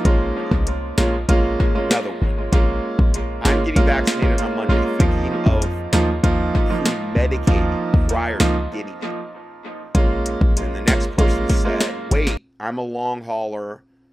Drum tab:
HH |x---x---x---x---|x---x---x---x---|x---x---x---x---|x---x-----------|
SD |------o-----o---|------o---o-----|------o-----o---|------o---------|
BD |o--o----o-o-----|o--o----o--o----|o--o----o-o-----|o--o------------|

HH |x-x-x-x-x-x-x-x-|
SD |------o-----o--o|
BD |o--o--o-o-o-----|